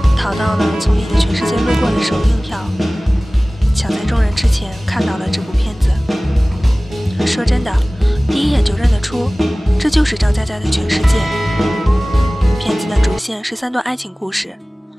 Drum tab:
CC |----------------|----------------|----------------|----------------|
HH |x-xx--ox--------|x-xx-xxxxxxx--xx|xxxx--oxxxxx-xxx|xxxx--oxx-xx--xx|
SD |----o---oo-ooooo|----o-------o---|----o-------o---|----o-------o---|
BD |o-----o-o-------|o-----o-o-o---o-|o-------o-o---o-|o-----o-o-o---o-|

CC |----------------|x---------------|
HH |xxxx--oxx-xx----|--xx-xoxx-xx-xxx|
SD |----o--------o-o|----o-------o--o|
BD |o-----o-o-o-----|o-----o-o-o---o-|